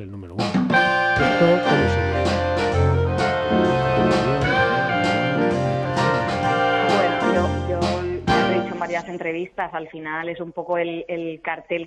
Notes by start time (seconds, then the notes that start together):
0.38 snare
0.54 high tom
0.70 F4 C5 G5, mid tom
0.74 D5
0.85 A#1, open hi-hat
1.16 D4 G4 C5 F5, kick, crash
1.63 G3 A#3 C4 D4 F4 A#4 C5 D5 G5, open hi-hat
1.68 G3 D4 F4 A#4
1.78 F1, open hi-hat
2.12 C4 F4 G4 D5
2.25 G3 D4 F4 C5, snare, closed hi-hat
2.56 G3 D4 F4 A#4, snare, open hi-hat
2.71 F1 F#3 C4 D#4 A4, open hi-hat
2.94 A#4
3.05 A3 D#4 F#4 C5
3.17 D#2 A4 D#5 F5 F#5, snare, closed hi-hat
3.50 F#3 A3 C4 D#4 F4
3.63 C2, open hi-hat
3.96 F#3 A3 C4 D#4 F4
4.10 C2, snare, closed hi-hat
4.41 F4 C5 D5 G5, kick, crash
4.57 A#1 A#4 C5 D5 G5
4.89 D4 G4 C5 F5
5.03 snare, closed hi-hat
5.35 G3 A#3 C4 D4 F4 A#4
5.50 F1 C4 F4 G4 D5, open hi-hat
5.82 G3 D4 F4 C5
5.96 A#4 C5 D5 A#5, snare, closed hi-hat
6.12 snare
6.27 D4 G4 C5 F5, snare
6.43 A#1 A#4 C5 D5 G5, open hi-hat
6.88 snare, closed hi-hat
7.20 G3 A#3 C4 D4 F4 A#4 C5 D5 A#5, muted upright bass stroke, open hi-hat
7.35 F1, open hi-hat
7.81 snare, closed hi-hat
8.27 A#1 G3 A#3 C4 D4 F4 G4 A#4 C5 D5 F5 G5, kick, snare, crash